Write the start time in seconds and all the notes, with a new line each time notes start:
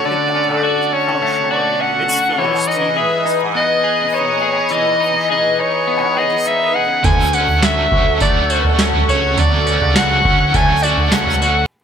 Already playing: A3 C#4 F#4 A4 F#5 A5
0.05 D3 D5
0.35 C#4
0.63 F#4 D5
0.92 C#4 C#5
1.22 A3
1.51 F#4 D5
1.80 C#4 F#5
2.09 F#4
2.37 E3 B4 C#5 D#5 G#5 D#6
2.67 D#4 D#5
2.96 G#4 E5
3.25 D#4
3.55 B3 D#5
3.84 G#4
4.13 D#4 C#5
4.42 G#4
4.71 E3 D#5
5.00 D#4
5.30 G#4 D#5
5.59 D#4 C#5
5.87 B3
6.17 G#4 D#5
6.46 D#4 E5
6.75 G#4 F#5
7.03 D2 D3 F#3 A3 C#4 F#4 A4 F#5 G#5 C#6, kick, floor tom, tambourine
7.32 A3 C#4 F#4 F#5, tambourine
7.48 floor tom
7.61 D3 F#3 A3 C#4 F#4 E5, snare, tambourine
7.90 D2 A3 C#4 F#4, kick
8.19 D2 F#3 A3 C#4 F#4 D5, kick, floor tom, tambourine
8.48 A3 C#4 F#4, tambourine
8.65 floor tom
8.78 D3 F#3 A3 C#4 F#4, snare, tambourine
8.93 floor tom
9.07 C#2 A3 C#4 F#4 C#5, tambourine
9.36 D2 D3 F#3 A3 C#4 F#4 D5, floor tom, tambourine
9.65 A3 C#4 F#4, tambourine
9.81 C#2, floor tom
9.93 D3 F#3 A3 C#4 F#4 F#5, snare, tambourine
10.23 D2 A3 C#4 F#4, kick
10.52 D2 F#3 A3 C#4 F#4 G#5, kick, floor tom, tambourine
10.82 A3 C#4 F#4 D5, tambourine
10.98 floor tom
11.11 C#2 D3 F#3 A3 C#4 F#4 F#5, snare, tambourine
11.27 floor tom
11.39 D2 A3 C#4 F#4, tambourine